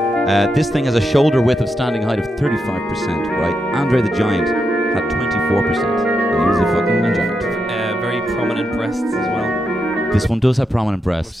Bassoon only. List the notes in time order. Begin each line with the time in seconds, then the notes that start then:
Already playing: A#2
0.71 D#3
1.57 A#2
2.44 D#2
4.12 D2
4.96 D#2
5.77 G#2
7.43 A#2
8.27 A#2
9.11 D#2
9.95 D#2